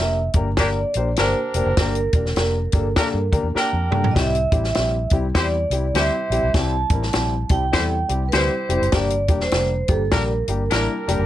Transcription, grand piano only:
0.00 A#3 D4 G4 A#4
0.35 A#3 D4 G4 A#4
0.59 A#3 D4 G4 A#4
0.96 A#3 D4 G4 C5
1.19 A#3 D4 G4 A#4
1.55 A#3 D4 G4 A#4
1.79 A#3 D4 G4 A#4
2.14 A#3 D4 G4 A#4
2.38 A#3 D4 G4 A#4
2.73 A#3 D4 G4 A4
2.98 A#3 D4 G4 A4
3.32 A#3 D4 G4 A#4
3.54 A#3 D4 G4 A#4
3.91 A#3 D4 G4 A4
4.15 G3 C4 E4 G4
4.52 G3 C4 E4 G4
4.76 G3 C4 E4 G4
5.12 G3 C4 E4 G4
5.35 G3 C4 E4 G4
5.72 G3 C4 E4 G4
5.94 G3 C4 E4 G4
6.31 G3 C4 E4 G4
6.55 G3 C4 E4 G4
6.91 G3 C4 E4 A#4
7.13 G3 C4 E4 G4
7.50 G3 C4 E4 G4
7.72 G3 C4 E4 A4
8.09 G3 C4 E4 G4
8.33 G3 C4 E4 G4
8.69 G3 C4 E4 G4
8.93 G3 A#3 D4 G4
9.28 G3 A#3 D4 G4
9.53 G3 A#3 D4 G4
9.88 G3 A#3 D4 G4
10.12 G3 A#3 D4 G4
10.48 G3 A#3 D4 G4
10.72 G3 A#3 D4 E4
11.07 G3 A#3 D4 G4

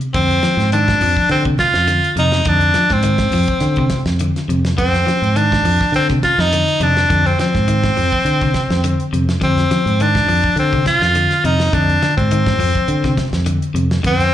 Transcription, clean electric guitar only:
Already playing: C3
0.15 D3
0.44 F3
0.73 D#3
1.02 F3
1.46 C3
1.88 D3
2.17 C3
2.46 D3
2.75 F3
3.04 D#3
3.33 F3
3.78 C3
4.21 D3
4.49 C3
4.78 muted clean electric guitar stroke
5.06 F3
5.36 D#3
5.65 F3
6.11 C3
6.53 D3
6.81 C3
7.10 D3
7.39 F3
7.68 D#3
7.97 F3
8.43 C3
8.84 D3
9.13 C3
9.41 D3
9.71 F3
10.01 D#3
10.28 F3
10.73 C3
11.16 D3
11.44 C3
11.73 D3
12.02 D3
12.32 D#3
12.60 F3
13.04 C3
13.46 D3
13.75 C3
14.03 D3

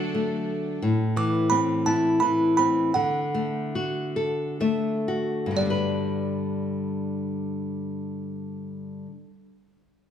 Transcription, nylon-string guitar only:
Already playing: D3 A3 D4 F#4
0.14 A3
0.82 A2
1.16 E3
1.52 C4
1.87 E4
2.22 E3
2.59 C4
2.96 D3
3.34 A3
3.75 F#4
4.16 A4
4.61 A3 E5
5.08 F#4
5.46 G2
5.51 D3
5.56 G3
5.61 B3
5.65 D4
5.70 B4

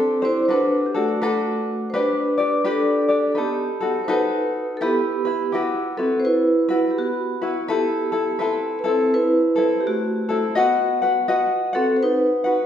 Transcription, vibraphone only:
Already playing: C4 A4
0.25 E4 C5
0.45 C5
0.51 D4 B4
0.86 G4
0.96 A3 F#4
1.90 C5
1.94 D4 B4
2.67 D4 A4
3.32 A4
3.38 B3 G4
4.04 C5
4.11 D#4 B4
4.77 A4
4.82 B3 G4
5.97 C4 A4
6.20 C5
6.25 E4 B4
6.91 G4
6.98 B3 F#4
7.71 B3 G4
8.79 B4
8.88 C4 A4
9.14 E4 B4
9.81 G4
9.87 A3 F#4
10.59 B3 F#4
11.75 C4 A4
11.96 C5
12.03 D#4 B4

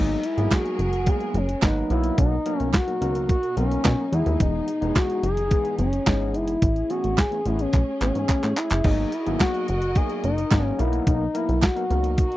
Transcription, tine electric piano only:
Already playing: F#3 A#3 B3 D#4 G#4
0.37 F#3 A#3 B3 D#4 G#4
1.07 F#3 A#3 B3 D#4 G#4
1.62 F#3 A#3 B3 D#4 B4
1.90 F#3 A#3 B3 D#4 A#4
2.46 F#3 A#3 B3 D#4 A#4
2.87 F#3 A#3 B3 D#4 A#4
3.01 F#3 A#3 B3 D#4 A#4
3.56 F#3 A#3 B3 D#4 A#4
4.12 E3 G#3 B3 D#4 F#4
4.19 G#4
4.81 E3 G#3 B3 D#4 G#4
5.50 E3 G#3 B3 D#4 G#4
6.06 E3 G#3 B3 D#4 G#4
6.90 E3 A3 B3 C#4 G#4
7.31 E3 A3 B3 C#4 G#4
7.45 E3 A3 B3 C#4 G#4
8.01 E3 A3 B3 C#4 G#4
8.84 F#3 A#3 B3 D#4 G#4
9.26 F#3 A#3 B3 D#4 G#4
9.95 F#3 A#3 B3 D#4 G#4
10.51 F#3 A#3 B3 D#4 G#4
10.78 F#3 A#3 B3 D#4 A#4
11.34 F#3 A#3 B3 D#4 A#4
11.76 F#3 A#3 B3 D#4 A#4
11.90 F#3 A#3 B3 D#4 A#4

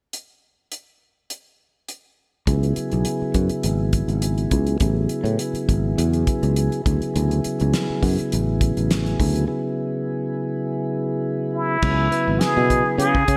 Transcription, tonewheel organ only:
2.47 C#3 F#3 B3 E4 G#4
4.81 C#3 F#3 B3 E4 G#4
6.86 C#3 F#3 B3 E4 G#4
9.47 C#3 F#3 B3 E4 G#4
11.82 C#3 F#3 B3 E4 G#4
12.11 C#3 F#3 B3 E4 B4

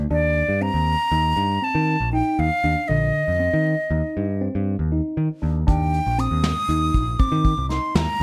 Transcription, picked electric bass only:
0.10 D#2
0.49 G2
0.74 D#2
1.12 D#2
1.37 G2
1.75 D#3
2.00 A#1
2.39 D#2
2.64 D#2
2.90 A#1
3.28 F2
3.53 D#3
3.91 D#2
4.17 G2
4.55 G2
4.79 D#2
5.17 D#3
5.43 D#2
5.68 D#2
6.07 A#1
6.31 D#2
6.69 D#2
6.94 A#1
7.32 D#3
7.58 C2
7.95 D#2

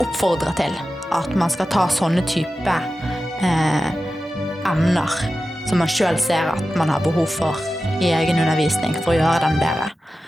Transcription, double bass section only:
0.35 C#2
0.80 C#2
1.26 B1
1.71 B1
2.16 B1
2.59 B1
3.02 B1
3.46 B1
3.90 G1
4.35 G1
4.77 G1
5.21 A1
5.66 A1
6.10 A1
6.54 G1
6.96 G1
7.39 G1
7.82 G1
8.25 G1
8.67 G1
9.09 E1
9.51 E1

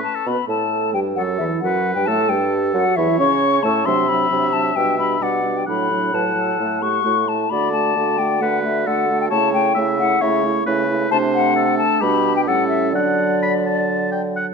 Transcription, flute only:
0.04 A5
0.27 B5
0.49 A5
0.94 G5
1.16 F#5
1.38 E5
1.61 F#5
1.95 G5
2.06 A5
2.29 G5
2.74 F#5
2.96 E5
3.19 C#6
3.63 A5
3.85 C6
4.08 B5
4.53 A5
4.76 G5
4.99 B5
5.23 F#5
5.57 G5
5.69 B5
6.14 A5
6.82 C#6
7.28 A5
7.50 B5
7.73 A5
8.18 G5
8.41 F#5
8.64 E5
8.87 F#5
9.21 G5
9.30 A5
9.54 G5
9.99 F#5
10.22 E5
11.11 A5
11.34 F#5
11.78 A5
12.02 B5
12.36 G5
12.47 F#5
12.68 E5
12.93 D5

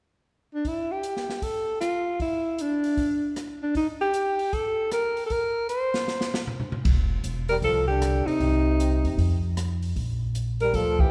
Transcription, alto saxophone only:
0.55 D4
0.68 E4
0.92 G4
1.36 G4
1.43 A4
1.81 F4
2.21 E4
2.61 D4
3.63 D4
3.77 D#4
4.01 G4
4.53 A4
4.92 A#4
5.26 A4
5.32 A#4
5.69 C5
7.49 A#4
7.64 A4
7.87 G4
8.27 D#4
10.61 A#4
10.75 A4
11.00 G4

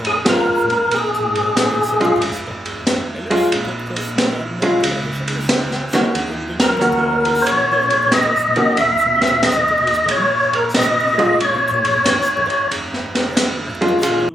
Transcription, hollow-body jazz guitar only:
0.25 G#3 C#4 F4
2.00 G#3 C#4 F4
3.30 G#3 C#4 F4
4.62 G#3 C#4 F4
5.94 D#3 A#3 C#4 F#4
6.81 A#3 C#4 F#4
8.56 D#3 A#3 C#4 F#4
11.18 G#3 C#4 F4
13.81 G#3 C#4 F4
14.02 G#3 C#4 F4

